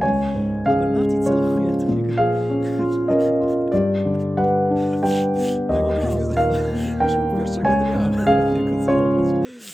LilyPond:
<<
  \new Staff \with { instrumentName = "Grand piano" } { \time 3/4 \key des \lydian \tempo 4 = 96 <des'' aes''>4 <aes' f''>4 <f' des''>8. r16 | r8 <aes' f''>4. <bes' ees''>4 | <g' d''>4 <b' ges''>4 <b' g''>8. r16 | <g' ees''>4 <bes' f''>4 <bes' g''>4 |
<des'' aes''>4 <aes' f''>4 <f' des''>8. r16 | }
  \new Staff \with { instrumentName = "Grand piano" } { \clef bass \time 3/4 \key des \lydian des,8 aes,8 des8 aes8 des8 f8 | bes,8 f8 des'8 f'8 des'8 f'8 | g,8 d8 g8 d'8 g8 b8 | ees,8 bes,8 ees8 bes8 ees8 g8 |
des,8 aes,8 des8 aes8 des8 f8 | }
>>